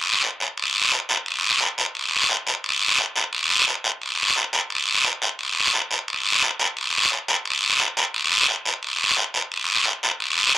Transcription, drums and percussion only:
0.23 short guiro medium
0.40 short guiro medium
0.57 long guiro medium
0.92 short guiro medium
1.09 short guiro medium
1.26 long guiro medium
1.61 short guiro medium
1.78 short guiro medium
1.95 long guiro medium
2.30 short guiro medium
2.47 short guiro medium
2.64 long guiro medium
2.99 short guiro medium
3.16 short guiro medium
3.33 long guiro medium
3.67 short guiro medium
3.84 short guiro medium
4.02 long guiro medium
4.36 short guiro medium
4.53 short guiro medium
4.70 long guiro medium
5.05 short guiro medium
5.22 short guiro medium
5.39 long guiro medium
5.73 short guiro medium
5.91 short guiro medium
6.08 long guiro medium
6.42 short guiro medium
6.59 short guiro medium
6.77 long guiro medium
7.11 short guiro medium
7.28 short guiro medium
7.45 long guiro medium
7.79 short guiro medium
7.97 short guiro medium
8.14 long guiro medium
8.48 short guiro medium
8.66 short guiro medium
8.83 long guiro medium
9.17 short guiro medium
9.34 short guiro medium
9.52 long guiro medium
9.86 short guiro medium
10.03 short guiro medium
10.20 long guiro medium
10.55 short guiro medium

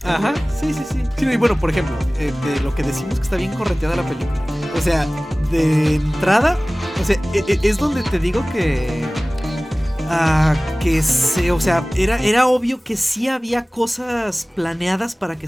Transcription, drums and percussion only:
0.08 open hi-hat medium
0.08 shaker medium
0.22 shaker medium
0.35 kick loud
0.35 snare medium
0.35 clap loud
0.35 closed hi-hat medium
0.35 shaker medium
0.50 shaker soft
0.63 open hi-hat medium
0.63 shaker medium
0.77 shaker medium
0.90 kick loud
0.90 closed hi-hat medium
0.90 shaker medium
1.04 shaker medium
1.18 open hi-hat medium
1.18 shaker medium
1.32 shaker loud
1.45 kick loud
1.45 snare loud
1.45 clap loud
1.45 closed hi-hat medium
1.45 shaker medium
1.59 shaker medium
1.73 clap medium
1.73 open hi-hat medium
1.73 shaker medium
1.87 shaker medium
2.01 kick loud
2.01 closed hi-hat medium
2.01 shaker medium
2.14 shaker medium
2.28 open hi-hat medium
2.28 shaker medium
2.42 shaker medium
2.56 kick loud
2.56 snare medium
2.56 clap loud
2.56 closed hi-hat medium
2.56 shaker medium
2.70 shaker soft
2.83 open hi-hat medium
2.83 shaker medium
2.97 shaker medium
3.11 kick loud
3.11 closed hi-hat medium
3.11 shaker medium
3.25 shaker medium
3.39 open hi-hat medium
3.39 shaker medium
3.52 shaker medium
3.66 kick loud
3.66 snare loud
3.66 clap loud
3.66 closed hi-hat medium
3.66 shaker medium
3.80 shaker medium
3.94 clap medium
3.94 open hi-hat medium
3.94 shaker medium
4.07 shaker medium
4.21 kick loud
4.21 closed hi-hat medium
4.21 shaker medium
4.35 shaker medium
4.48 open hi-hat medium
4.48 shaker medium
4.62 shaker medium
4.76 kick loud
4.76 snare medium
4.76 clap loud
4.76 closed hi-hat medium
4.76 shaker medium
4.90 shaker soft
5.04 open hi-hat medium
5.04 shaker medium
5.17 shaker medium
5.31 kick loud
5.31 closed hi-hat medium
5.31 shaker medium
5.45 shaker medium
5.59 open hi-hat medium
5.59 shaker medium
5.72 shaker loud
5.86 kick loud
5.86 snare loud
5.86 clap loud
5.86 closed hi-hat medium
5.86 shaker medium
6.00 shaker medium
6.14 open hi-hat medium
6.14 shaker medium
6.27 shaker medium
6.41 kick loud
6.41 closed hi-hat medium
6.41 shaker medium
6.55 shaker medium
6.68 clap medium
6.68 open hi-hat medium
6.68 shaker medium
6.82 shaker medium
6.96 kick loud
6.96 snare medium
6.96 clap medium
6.96 clap loud
6.96 closed hi-hat medium
6.96 shaker medium
7.10 shaker soft
7.23 open hi-hat medium
7.23 shaker medium
7.37 shaker medium
7.51 kick loud
7.51 closed hi-hat medium
7.51 shaker medium
7.65 shaker medium
7.79 open hi-hat medium
7.79 shaker medium
7.92 shaker medium
8.06 kick loud
8.06 snare medium
8.06 clap medium
8.06 clap loud
8.06 closed hi-hat medium
8.06 shaker medium
8.20 shaker medium
8.34 clap medium
8.34 open hi-hat medium
8.34 shaker medium
8.47 shaker medium
8.61 kick loud
8.61 closed hi-hat medium
8.61 shaker medium
8.75 shaker medium
8.88 clap medium
8.88 open hi-hat medium
8.88 shaker medium
9.02 shaker medium
9.16 kick loud
9.16 snare medium
9.16 clap medium
9.16 clap loud
9.16 closed hi-hat medium
9.16 shaker medium
9.30 shaker soft
9.44 open hi-hat medium
9.44 shaker medium
9.58 shaker medium
9.71 kick loud
9.71 closed hi-hat medium
9.71 shaker medium
9.85 shaker medium
9.99 open hi-hat medium
9.99 shaker medium
10.12 shaker loud
10.26 kick loud
10.26 snare loud
10.26 clap medium
10.26 clap loud
10.26 closed hi-hat medium
10.26 shaker medium
10.40 shaker medium
10.54 clap medium
10.54 open hi-hat medium
10.54 shaker medium
10.67 shaker medium
10.81 kick loud
10.81 closed hi-hat medium
10.81 shaker medium
10.95 shaker medium
11.09 clap medium
11.09 open hi-hat medium
11.09 shaker medium
11.23 shaker medium
11.36 kick loud
11.36 snare medium
11.36 clap medium
11.36 clap loud
11.36 closed hi-hat medium
11.36 shaker medium
11.51 shaker soft
11.64 open hi-hat medium
11.64 shaker medium
11.78 shaker medium
11.92 kick loud
11.92 closed hi-hat medium
11.92 shaker medium
12.06 shaker medium
12.19 open hi-hat medium
12.19 shaker medium

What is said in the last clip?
Ajá, sí, sí, sí. Sí, y bueno, por ejemplo, eh, de lo que decimos que está bien correteada la película. O sea, de entrada, o sea, e, e, es donde te digo que ah, que se, o sea, era, era obvio que sí había cosas planeadas para que